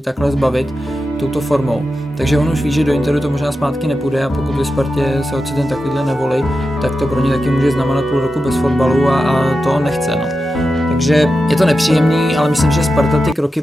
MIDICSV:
0, 0, Header, 1, 8, 480
1, 0, Start_track
1, 0, Tempo, 681044
1, 118, Time_signature, 3, 2, 24, 8
1, 2515, Tempo, 713436
1, 3955, Tempo, 687285
1, 6355, Tempo, 719424
1, 6835, Tempo, 678733
1, 9282, End_track
2, 0, Start_track
2, 0, Title_t, "Flute section"
2, 0, Program_c, 0, 73
2, 2996, Note_on_c, 0, 83, 35
2, 3216, Note_off_c, 0, 83, 0
2, 3234, Note_on_c, 0, 81, 37
2, 3463, Note_off_c, 0, 81, 0
2, 3471, Note_on_c, 0, 81, 38
2, 4424, Note_off_c, 0, 81, 0
2, 4442, Note_on_c, 0, 83, 33
2, 4915, Note_on_c, 0, 85, 37
2, 4917, Note_off_c, 0, 83, 0
2, 5392, Note_off_c, 0, 85, 0
2, 5395, Note_on_c, 0, 83, 41
2, 5869, Note_off_c, 0, 83, 0
2, 5878, Note_on_c, 0, 83, 35
2, 6348, Note_off_c, 0, 83, 0
2, 6352, Note_on_c, 0, 81, 50
2, 6588, Note_off_c, 0, 81, 0
2, 6591, Note_on_c, 0, 80, 49
2, 6828, Note_off_c, 0, 80, 0
2, 6830, Note_on_c, 0, 78, 45
2, 7315, Note_off_c, 0, 78, 0
2, 7321, Note_on_c, 0, 83, 46
2, 8070, Note_off_c, 0, 83, 0
2, 8280, Note_on_c, 0, 83, 57
2, 8749, Note_off_c, 0, 83, 0
2, 8763, Note_on_c, 0, 81, 46
2, 9282, Note_off_c, 0, 81, 0
2, 9282, End_track
3, 0, Start_track
3, 0, Title_t, "Oboe"
3, 0, Program_c, 1, 68
3, 3011, Note_on_c, 1, 74, 33
3, 3480, Note_on_c, 1, 78, 36
3, 3490, Note_off_c, 1, 74, 0
3, 3719, Note_on_c, 1, 76, 36
3, 3729, Note_off_c, 1, 78, 0
3, 3966, Note_on_c, 1, 74, 36
3, 3977, Note_off_c, 1, 76, 0
3, 4207, Note_off_c, 1, 74, 0
3, 4211, Note_on_c, 1, 78, 38
3, 4452, Note_on_c, 1, 76, 37
3, 4462, Note_off_c, 1, 78, 0
3, 4697, Note_on_c, 1, 74, 43
3, 4708, Note_off_c, 1, 76, 0
3, 4936, Note_on_c, 1, 73, 38
3, 4946, Note_off_c, 1, 74, 0
3, 5170, Note_on_c, 1, 71, 39
3, 5181, Note_off_c, 1, 73, 0
3, 5415, Note_on_c, 1, 74, 38
3, 5425, Note_off_c, 1, 71, 0
3, 5643, Note_on_c, 1, 76, 39
3, 5654, Note_off_c, 1, 74, 0
3, 5877, Note_off_c, 1, 76, 0
3, 5883, Note_on_c, 1, 78, 44
3, 6842, Note_on_c, 1, 80, 43
3, 6853, Note_off_c, 1, 78, 0
3, 7087, Note_on_c, 1, 78, 49
3, 7097, Note_off_c, 1, 80, 0
3, 7314, Note_off_c, 1, 78, 0
3, 7318, Note_on_c, 1, 76, 41
3, 7623, Note_off_c, 1, 76, 0
3, 7793, Note_on_c, 1, 81, 52
3, 8032, Note_on_c, 1, 80, 51
3, 8042, Note_off_c, 1, 81, 0
3, 8282, Note_on_c, 1, 78, 49
3, 8293, Note_off_c, 1, 80, 0
3, 8760, Note_off_c, 1, 78, 0
3, 8763, Note_on_c, 1, 76, 53
3, 9246, Note_on_c, 1, 74, 58
3, 9257, Note_off_c, 1, 76, 0
3, 9282, Note_off_c, 1, 74, 0
3, 9282, End_track
4, 0, Start_track
4, 0, Title_t, "Clarinet"
4, 0, Program_c, 2, 71
4, 2999, Note_on_c, 2, 62, 52
4, 3929, Note_off_c, 2, 62, 0
4, 3959, Note_on_c, 2, 69, 44
4, 4445, Note_on_c, 2, 68, 47
4, 4455, Note_off_c, 2, 69, 0
4, 4920, Note_on_c, 2, 66, 59
4, 4931, Note_off_c, 2, 68, 0
4, 5863, Note_off_c, 2, 66, 0
4, 5867, Note_on_c, 2, 66, 62
4, 6824, Note_on_c, 2, 73, 64
4, 6834, Note_off_c, 2, 66, 0
4, 7320, Note_on_c, 2, 71, 57
4, 7330, Note_off_c, 2, 73, 0
4, 7630, Note_off_c, 2, 71, 0
4, 7794, Note_on_c, 2, 69, 79
4, 8726, Note_off_c, 2, 69, 0
4, 8741, Note_on_c, 2, 69, 77
4, 9282, Note_off_c, 2, 69, 0
4, 9282, End_track
5, 0, Start_track
5, 0, Title_t, "Viola section"
5, 0, Program_c, 3, 48
5, 118, Note_on_c, 3, 62, 29
5, 119, Note_on_c, 3, 64, 30
5, 1524, Note_off_c, 3, 62, 0
5, 1525, Note_off_c, 3, 64, 0
5, 1552, Note_on_c, 3, 59, 39
5, 1554, Note_on_c, 3, 66, 38
5, 2833, Note_off_c, 3, 59, 0
5, 2834, Note_off_c, 3, 66, 0
5, 9282, End_track
6, 0, Start_track
6, 0, Title_t, "Grand piano"
6, 0, Program_c, 4, 0
6, 120, Note_on_c, 4, 38, 30
6, 243, Control_c, 4, 64, 127
6, 592, Note_off_c, 4, 38, 0
6, 608, Note_on_c, 4, 62, 21
6, 612, Note_on_c, 4, 64, 24
6, 613, Note_on_c, 4, 69, 26
6, 1526, Note_off_c, 4, 62, 0
6, 1528, Note_off_c, 4, 64, 0
6, 1528, Note_off_c, 4, 69, 0
6, 1558, Note_on_c, 4, 38, 39
6, 1565, Control_c, 4, 64, 0
6, 1663, Control_c, 4, 64, 127
6, 2016, Note_off_c, 4, 38, 0
6, 2039, Note_on_c, 4, 62, 32
6, 2040, Note_on_c, 4, 66, 34
6, 2043, Note_on_c, 4, 71, 35
6, 2975, Note_off_c, 4, 62, 0
6, 2976, Note_off_c, 4, 66, 0
6, 2977, Note_off_c, 4, 71, 0
6, 3003, Note_on_c, 4, 38, 39
6, 3009, Control_c, 4, 64, 0
6, 3131, Control_c, 4, 64, 127
6, 3479, Note_on_c, 4, 62, 28
6, 3967, Note_on_c, 4, 69, 28
6, 3969, Note_on_c, 4, 64, 25
6, 4256, Note_off_c, 4, 62, 0
6, 4418, Note_off_c, 4, 38, 0
6, 4421, Note_off_c, 4, 69, 0
6, 4422, Note_off_c, 4, 64, 0
6, 4454, Note_on_c, 4, 38, 39
6, 4455, Control_c, 4, 64, 0
6, 4561, Control_c, 4, 64, 127
6, 4929, Note_on_c, 4, 59, 28
6, 5399, Note_on_c, 4, 66, 29
6, 5403, Note_on_c, 4, 71, 35
6, 5685, Note_off_c, 4, 59, 0
6, 5846, Note_off_c, 4, 66, 0
6, 5848, Note_off_c, 4, 71, 0
6, 5849, Note_off_c, 4, 38, 0
6, 5882, Note_on_c, 4, 40, 42
6, 5883, Control_c, 4, 64, 0
6, 6010, Control_c, 4, 64, 127
6, 6354, Note_on_c, 4, 56, 35
6, 6838, Note_on_c, 4, 66, 34
6, 6840, Note_on_c, 4, 71, 40
6, 7126, Note_off_c, 4, 56, 0
6, 7291, Note_off_c, 4, 66, 0
6, 7292, Note_off_c, 4, 71, 0
6, 7295, Note_off_c, 4, 40, 0
6, 7319, Note_on_c, 4, 40, 46
6, 7329, Control_c, 4, 64, 0
6, 7437, Control_c, 4, 64, 127
6, 7802, Note_on_c, 4, 57, 34
6, 8273, Note_on_c, 4, 61, 38
6, 8276, Note_on_c, 4, 71, 40
6, 8565, Note_off_c, 4, 57, 0
6, 8727, Note_off_c, 4, 61, 0
6, 8728, Note_off_c, 4, 40, 0
6, 8728, Note_off_c, 4, 71, 0
6, 8761, Note_on_c, 4, 38, 55
6, 8768, Control_c, 4, 64, 0
6, 8885, Control_c, 4, 64, 127
6, 9238, Note_on_c, 4, 57, 38
6, 9282, Note_off_c, 4, 38, 0
6, 9282, Note_off_c, 4, 57, 0
6, 9282, End_track
7, 0, Start_track
7, 0, Title_t, "Harp"
7, 0, Program_c, 5, 46
7, 118, Note_on_c, 5, 50, 31
7, 366, Note_on_c, 5, 57, 24
7, 605, Note_on_c, 5, 62, 23
7, 840, Note_on_c, 5, 64, 25
7, 1082, Note_on_c, 5, 69, 32
7, 1317, Note_off_c, 5, 64, 0
7, 1325, Note_on_c, 5, 64, 27
7, 1552, Note_off_c, 5, 50, 0
7, 1560, Note_on_c, 5, 50, 42
7, 1572, Note_off_c, 5, 69, 0
7, 1573, Note_off_c, 5, 57, 0
7, 1575, Note_off_c, 5, 64, 0
7, 1797, Note_on_c, 5, 59, 31
7, 2027, Note_off_c, 5, 62, 0
7, 2035, Note_on_c, 5, 62, 34
7, 2283, Note_on_c, 5, 66, 35
7, 2522, Note_on_c, 5, 71, 42
7, 2756, Note_off_c, 5, 66, 0
7, 2764, Note_on_c, 5, 66, 31
7, 2996, Note_off_c, 5, 50, 0
7, 3004, Note_on_c, 5, 50, 38
7, 3019, Note_off_c, 5, 71, 0
7, 3020, Note_off_c, 5, 59, 0
7, 3020, Note_off_c, 5, 66, 0
7, 3236, Note_on_c, 5, 57, 29
7, 3465, Note_off_c, 5, 62, 0
7, 3474, Note_on_c, 5, 62, 28
7, 3711, Note_on_c, 5, 64, 25
7, 3956, Note_on_c, 5, 69, 35
7, 4198, Note_off_c, 5, 64, 0
7, 4206, Note_on_c, 5, 64, 30
7, 4442, Note_off_c, 5, 50, 0
7, 4450, Note_on_c, 5, 50, 35
7, 4463, Note_off_c, 5, 69, 0
7, 4464, Note_off_c, 5, 57, 0
7, 4465, Note_off_c, 5, 64, 0
7, 4676, Note_off_c, 5, 62, 0
7, 4685, Note_on_c, 5, 62, 31
7, 4924, Note_on_c, 5, 59, 27
7, 5158, Note_on_c, 5, 66, 33
7, 5392, Note_on_c, 5, 71, 39
7, 5624, Note_off_c, 5, 66, 0
7, 5632, Note_on_c, 5, 66, 34
7, 5866, Note_on_c, 5, 52, 41
7, 5892, Note_off_c, 5, 62, 0
7, 5894, Note_off_c, 5, 50, 0
7, 6110, Note_on_c, 5, 64, 35
7, 6347, Note_off_c, 5, 59, 0
7, 6355, Note_on_c, 5, 59, 31
7, 6593, Note_on_c, 5, 68, 33
7, 6823, Note_off_c, 5, 71, 0
7, 6832, Note_on_c, 5, 71, 43
7, 7066, Note_off_c, 5, 68, 0
7, 7075, Note_on_c, 5, 68, 40
7, 7303, Note_off_c, 5, 52, 0
7, 7312, Note_on_c, 5, 52, 52
7, 7335, Note_off_c, 5, 68, 0
7, 7337, Note_off_c, 5, 66, 0
7, 7545, Note_off_c, 5, 59, 0
7, 7554, Note_on_c, 5, 59, 41
7, 7792, Note_on_c, 5, 61, 40
7, 8261, Note_off_c, 5, 71, 0
7, 8269, Note_on_c, 5, 71, 45
7, 8747, Note_on_c, 5, 50, 49
7, 8772, Note_off_c, 5, 52, 0
7, 8773, Note_off_c, 5, 59, 0
7, 8773, Note_off_c, 5, 61, 0
7, 8773, Note_off_c, 5, 71, 0
7, 8837, Note_off_c, 5, 64, 0
7, 8989, Note_on_c, 5, 57, 46
7, 9231, Note_on_c, 5, 64, 34
7, 9282, Note_off_c, 5, 50, 0
7, 9282, Note_off_c, 5, 57, 0
7, 9282, Note_off_c, 5, 64, 0
7, 9282, End_track
8, 0, Start_track
8, 0, Title_t, "Cello section"
8, 0, Program_c, 6, 48
8, 122, Note_on_c, 6, 50, 29
8, 2833, Note_off_c, 6, 50, 0
8, 9282, End_track
0, 0, End_of_file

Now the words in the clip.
takhle zbavit touto formou. Takže on už ví, že do Interu to možná zpátky nepůjde a pokud ve Spartě se ocitne takovýhle nevoli, tak to pro ně taky může znamenat půl roku bez fotbalu a, a to on nechce. No. Takže je to nepříjemný, ale myslím, že Sparta ty kroky